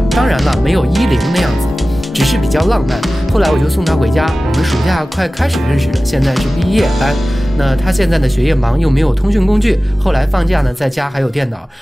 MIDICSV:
0, 0, Header, 1, 5, 480
1, 0, Start_track
1, 0, Tempo, 833333
1, 309, Time_signature, 4, 2, 24, 8
1, 6512, End_track
2, 0, Start_track
2, 0, Title_t, "Hollow-body jazz guitar"
2, 0, Program_c, 0, 26
2, 69, Note_on_c, 0, 53, 58
2, 74, Note_on_c, 0, 59, 59
2, 77, Note_on_c, 0, 64, 59
2, 80, Note_on_c, 0, 69, 69
2, 144, Note_off_c, 0, 53, 0
2, 147, Note_off_c, 0, 59, 0
2, 149, Note_off_c, 0, 64, 0
2, 150, Note_off_c, 0, 69, 0
2, 551, Note_on_c, 0, 55, 75
2, 554, Note_on_c, 0, 60, 78
2, 558, Note_on_c, 0, 64, 69
2, 561, Note_on_c, 0, 70, 77
2, 775, Note_off_c, 0, 55, 0
2, 776, Note_off_c, 0, 60, 0
2, 778, Note_off_c, 0, 64, 0
2, 780, Note_off_c, 0, 70, 0
2, 789, Note_on_c, 0, 56, 75
2, 792, Note_on_c, 0, 61, 79
2, 796, Note_on_c, 0, 65, 74
2, 801, Note_on_c, 0, 70, 77
2, 930, Note_off_c, 0, 56, 0
2, 932, Note_off_c, 0, 61, 0
2, 934, Note_off_c, 0, 65, 0
2, 936, Note_off_c, 0, 70, 0
2, 1269, Note_on_c, 0, 55, 67
2, 1272, Note_on_c, 0, 60, 82
2, 1276, Note_on_c, 0, 64, 80
2, 1278, Note_on_c, 0, 69, 79
2, 1365, Note_off_c, 0, 55, 0
2, 1367, Note_off_c, 0, 60, 0
2, 1369, Note_off_c, 0, 64, 0
2, 1370, Note_off_c, 0, 69, 0
2, 1991, Note_on_c, 0, 55, 55
2, 1995, Note_on_c, 0, 61, 52
2, 1999, Note_on_c, 0, 65, 56
2, 2001, Note_on_c, 0, 69, 53
2, 2065, Note_off_c, 0, 55, 0
2, 2068, Note_off_c, 0, 61, 0
2, 2069, Note_off_c, 0, 65, 0
2, 2071, Note_off_c, 0, 69, 0
2, 2468, Note_on_c, 0, 52, 75
2, 2474, Note_on_c, 0, 59, 75
2, 2476, Note_on_c, 0, 63, 78
2, 2481, Note_on_c, 0, 68, 79
2, 2560, Note_off_c, 0, 52, 0
2, 2560, Note_on_c, 0, 53, 75
2, 2566, Note_off_c, 0, 59, 0
2, 2566, Note_on_c, 0, 60, 75
2, 2568, Note_off_c, 0, 63, 0
2, 2568, Note_on_c, 0, 64, 78
2, 2573, Note_off_c, 0, 68, 0
2, 2573, Note_on_c, 0, 69, 79
2, 2694, Note_off_c, 0, 53, 0
2, 2696, Note_off_c, 0, 60, 0
2, 2698, Note_off_c, 0, 64, 0
2, 2700, Note_off_c, 0, 69, 0
2, 2710, Note_on_c, 0, 53, 70
2, 2714, Note_on_c, 0, 60, 70
2, 2717, Note_on_c, 0, 64, 70
2, 2720, Note_on_c, 0, 69, 76
2, 2850, Note_off_c, 0, 53, 0
2, 2852, Note_off_c, 0, 60, 0
2, 2854, Note_off_c, 0, 64, 0
2, 2856, Note_off_c, 0, 69, 0
2, 3187, Note_on_c, 0, 58, 73
2, 3190, Note_on_c, 0, 60, 78
2, 3194, Note_on_c, 0, 65, 83
2, 3196, Note_on_c, 0, 69, 83
2, 3284, Note_off_c, 0, 58, 0
2, 3286, Note_off_c, 0, 60, 0
2, 3288, Note_off_c, 0, 65, 0
2, 3289, Note_off_c, 0, 69, 0
2, 3903, Note_on_c, 0, 53, 59
2, 3914, Note_on_c, 0, 59, 68
2, 3924, Note_on_c, 0, 64, 69
2, 3931, Note_on_c, 0, 69, 71
2, 6169, Note_off_c, 0, 53, 0
2, 6180, Note_off_c, 0, 59, 0
2, 6190, Note_off_c, 0, 64, 0
2, 6197, Note_off_c, 0, 69, 0
2, 6512, End_track
3, 0, Start_track
3, 0, Title_t, "Upright piano"
3, 0, Program_c, 1, 0
3, 0, Control_c, 1, 64, 127
3, 0, Note_on_c, 1, 53, 56
3, 0, Note_on_c, 1, 57, 54
3, 0, Note_on_c, 1, 59, 50
3, 0, Note_on_c, 1, 64, 60
3, 288, Note_off_c, 1, 53, 0
3, 290, Note_off_c, 1, 57, 0
3, 291, Note_off_c, 1, 59, 0
3, 292, Note_off_c, 1, 64, 0
3, 314, Note_on_c, 1, 52, 68
3, 316, Control_c, 1, 64, 0
3, 317, Note_on_c, 1, 58, 62
3, 318, Note_on_c, 1, 62, 59
3, 323, Note_on_c, 1, 67, 81
3, 401, Control_c, 1, 64, 127
3, 791, Note_off_c, 1, 52, 0
3, 793, Note_off_c, 1, 58, 0
3, 793, Note_on_c, 1, 51, 72
3, 794, Note_off_c, 1, 62, 0
3, 796, Note_off_c, 1, 67, 0
3, 796, Control_c, 1, 64, 0
3, 796, Note_on_c, 1, 56, 67
3, 799, Note_on_c, 1, 61, 63
3, 802, Note_on_c, 1, 65, 77
3, 882, Control_c, 1, 64, 127
3, 1271, Note_off_c, 1, 51, 0
3, 1272, Note_off_c, 1, 56, 0
3, 1273, Note_on_c, 1, 50, 67
3, 1274, Note_off_c, 1, 61, 0
3, 1275, Note_off_c, 1, 65, 0
3, 1275, Note_on_c, 1, 55, 64
3, 1277, Control_c, 1, 64, 0
3, 1279, Note_on_c, 1, 60, 60
3, 1281, Note_on_c, 1, 64, 80
3, 1364, Control_c, 1, 64, 127
3, 1748, Note_off_c, 1, 55, 0
3, 1751, Note_off_c, 1, 50, 0
3, 1754, Note_off_c, 1, 60, 0
3, 1754, Note_off_c, 1, 64, 0
3, 1754, Note_on_c, 1, 53, 67
3, 1757, Control_c, 1, 64, 0
3, 1757, Note_on_c, 1, 55, 61
3, 1760, Note_on_c, 1, 61, 61
3, 1763, Note_on_c, 1, 64, 73
3, 1859, Control_c, 1, 64, 127
3, 2228, Note_off_c, 1, 55, 0
3, 2230, Note_on_c, 1, 50, 62
3, 2232, Note_off_c, 1, 53, 0
3, 2235, Note_off_c, 1, 61, 0
3, 2236, Note_off_c, 1, 64, 0
3, 2237, Control_c, 1, 64, 0
3, 2237, Note_on_c, 1, 55, 62
3, 2242, Note_on_c, 1, 60, 65
3, 2247, Note_on_c, 1, 62, 58
3, 2284, Note_off_c, 1, 62, 0
3, 2286, Note_on_c, 1, 64, 73
3, 2332, Control_c, 1, 64, 127
3, 3170, Note_off_c, 1, 50, 0
3, 3174, Note_off_c, 1, 55, 0
3, 3177, Note_off_c, 1, 60, 0
3, 3194, Note_on_c, 1, 48, 69
3, 3195, Control_c, 1, 64, 0
3, 3197, Note_on_c, 1, 53, 64
3, 3199, Note_off_c, 1, 64, 0
3, 3200, Note_on_c, 1, 58, 60
3, 3202, Note_on_c, 1, 61, 59
3, 3240, Note_on_c, 1, 62, 71
3, 3241, Note_off_c, 1, 61, 0
3, 3313, Control_c, 1, 64, 127
3, 3672, Note_off_c, 1, 48, 0
3, 3673, Note_off_c, 1, 53, 0
3, 3674, Note_off_c, 1, 58, 0
3, 3674, Note_off_c, 1, 62, 0
3, 3674, Note_on_c, 1, 47, 63
3, 3676, Control_c, 1, 64, 0
3, 3678, Note_on_c, 1, 52, 57
3, 3679, Note_on_c, 1, 57, 57
3, 3683, Note_on_c, 1, 62, 67
3, 3764, Control_c, 1, 64, 127
3, 3890, Note_off_c, 1, 47, 0
3, 3899, Note_on_c, 1, 47, 63
3, 3911, Note_on_c, 1, 64, 56
3, 3913, Note_off_c, 1, 52, 0
3, 3914, Note_off_c, 1, 57, 0
3, 3915, Control_c, 1, 64, 0
3, 3916, Note_off_c, 1, 62, 0
3, 3923, Note_on_c, 1, 57, 57
3, 3935, Note_on_c, 1, 62, 62
3, 4002, Control_c, 1, 64, 127
3, 4157, Control_c, 1, 64, 0
3, 4247, Control_c, 1, 64, 127
3, 6142, Note_off_c, 1, 47, 0
3, 6154, Note_off_c, 1, 64, 0
3, 6166, Note_off_c, 1, 57, 0
3, 6178, Note_off_c, 1, 62, 0
3, 6512, End_track
4, 0, Start_track
4, 0, Title_t, "Analog synth bass"
4, 0, Program_c, 2, 38
4, 78, Note_on_c, 2, 33, 97
4, 191, Note_off_c, 2, 33, 0
4, 226, Note_on_c, 2, 35, 88
4, 295, Note_off_c, 2, 35, 0
4, 313, Note_on_c, 2, 36, 102
4, 692, Note_off_c, 2, 36, 0
4, 797, Note_on_c, 2, 34, 101
4, 984, Note_off_c, 2, 34, 0
4, 1038, Note_on_c, 2, 34, 86
4, 1151, Note_off_c, 2, 34, 0
4, 1280, Note_on_c, 2, 33, 98
4, 1466, Note_off_c, 2, 33, 0
4, 1502, Note_on_c, 2, 31, 86
4, 1695, Note_off_c, 2, 31, 0
4, 1757, Note_on_c, 2, 33, 100
4, 1871, Note_off_c, 2, 33, 0
4, 1899, Note_on_c, 2, 31, 93
4, 1971, Note_off_c, 2, 31, 0
4, 1998, Note_on_c, 2, 37, 87
4, 2184, Note_off_c, 2, 37, 0
4, 2237, Note_on_c, 2, 38, 97
4, 2424, Note_off_c, 2, 38, 0
4, 2469, Note_on_c, 2, 38, 98
4, 2850, Note_off_c, 2, 38, 0
4, 2959, Note_on_c, 2, 40, 42
4, 3016, Note_off_c, 2, 40, 0
4, 3104, Note_on_c, 2, 40, 75
4, 3200, Note_on_c, 2, 38, 89
4, 3208, Note_off_c, 2, 40, 0
4, 3386, Note_off_c, 2, 38, 0
4, 3422, Note_on_c, 2, 34, 82
4, 3615, Note_off_c, 2, 34, 0
4, 3678, Note_on_c, 2, 31, 90
4, 3791, Note_off_c, 2, 31, 0
4, 3819, Note_on_c, 2, 33, 89
4, 3891, Note_off_c, 2, 33, 0
4, 3913, Note_on_c, 2, 31, 90
4, 6156, Note_off_c, 2, 31, 0
4, 6512, End_track
5, 0, Start_track
5, 0, Title_t, "Drums"
5, 66, Note_on_c, 9, 42, 61
5, 69, Note_on_c, 9, 62, 31
5, 69, Note_on_c, 9, 64, 72
5, 123, Note_off_c, 9, 42, 0
5, 127, Note_off_c, 9, 62, 0
5, 127, Note_off_c, 9, 64, 0
5, 225, Note_on_c, 9, 38, 99
5, 283, Note_off_c, 9, 38, 0
5, 304, Note_on_c, 9, 42, 76
5, 308, Note_on_c, 9, 36, 100
5, 361, Note_off_c, 9, 42, 0
5, 366, Note_off_c, 9, 36, 0
5, 548, Note_on_c, 9, 42, 50
5, 606, Note_off_c, 9, 42, 0
5, 694, Note_on_c, 9, 42, 38
5, 706, Note_on_c, 9, 38, 33
5, 751, Note_off_c, 9, 42, 0
5, 764, Note_off_c, 9, 38, 0
5, 784, Note_on_c, 9, 42, 56
5, 801, Note_on_c, 9, 39, 77
5, 802, Note_on_c, 9, 38, 96
5, 842, Note_off_c, 9, 42, 0
5, 859, Note_off_c, 9, 39, 0
5, 860, Note_off_c, 9, 38, 0
5, 1028, Note_on_c, 9, 42, 64
5, 1086, Note_off_c, 9, 42, 0
5, 1172, Note_on_c, 9, 42, 41
5, 1230, Note_off_c, 9, 42, 0
5, 1268, Note_on_c, 9, 42, 69
5, 1325, Note_off_c, 9, 42, 0
5, 1498, Note_on_c, 9, 36, 82
5, 1509, Note_on_c, 9, 42, 66
5, 1556, Note_off_c, 9, 36, 0
5, 1566, Note_off_c, 9, 42, 0
5, 1663, Note_on_c, 9, 38, 31
5, 1721, Note_off_c, 9, 38, 0
5, 1748, Note_on_c, 9, 42, 70
5, 1750, Note_on_c, 9, 39, 78
5, 1751, Note_on_c, 9, 38, 92
5, 1806, Note_off_c, 9, 42, 0
5, 1808, Note_off_c, 9, 39, 0
5, 1809, Note_off_c, 9, 38, 0
5, 1894, Note_on_c, 9, 36, 79
5, 1952, Note_off_c, 9, 36, 0
5, 1987, Note_on_c, 9, 42, 57
5, 2045, Note_off_c, 9, 42, 0
5, 2226, Note_on_c, 9, 42, 70
5, 2284, Note_off_c, 9, 42, 0
5, 2465, Note_on_c, 9, 36, 69
5, 2469, Note_on_c, 9, 42, 47
5, 2522, Note_off_c, 9, 36, 0
5, 2527, Note_off_c, 9, 42, 0
5, 2615, Note_on_c, 9, 42, 37
5, 2628, Note_on_c, 9, 38, 29
5, 2673, Note_off_c, 9, 42, 0
5, 2686, Note_off_c, 9, 38, 0
5, 2707, Note_on_c, 9, 42, 53
5, 2724, Note_on_c, 9, 39, 73
5, 2725, Note_on_c, 9, 38, 94
5, 2764, Note_off_c, 9, 42, 0
5, 2781, Note_off_c, 9, 39, 0
5, 2782, Note_off_c, 9, 38, 0
5, 2949, Note_on_c, 9, 42, 60
5, 3007, Note_off_c, 9, 42, 0
5, 3093, Note_on_c, 9, 42, 37
5, 3150, Note_off_c, 9, 42, 0
5, 3188, Note_on_c, 9, 42, 68
5, 3246, Note_off_c, 9, 42, 0
5, 3419, Note_on_c, 9, 36, 74
5, 3430, Note_on_c, 9, 42, 61
5, 3476, Note_off_c, 9, 36, 0
5, 3487, Note_off_c, 9, 42, 0
5, 3584, Note_on_c, 9, 38, 30
5, 3641, Note_off_c, 9, 38, 0
5, 3667, Note_on_c, 9, 42, 61
5, 3669, Note_on_c, 9, 39, 74
5, 3670, Note_on_c, 9, 38, 91
5, 3724, Note_off_c, 9, 42, 0
5, 3727, Note_off_c, 9, 39, 0
5, 3728, Note_off_c, 9, 38, 0
5, 3814, Note_on_c, 9, 36, 75
5, 3872, Note_off_c, 9, 36, 0
5, 3909, Note_on_c, 9, 36, 77
5, 3910, Note_on_c, 9, 49, 68
5, 3967, Note_off_c, 9, 36, 0
5, 3968, Note_off_c, 9, 49, 0
5, 6512, End_track
0, 0, End_of_file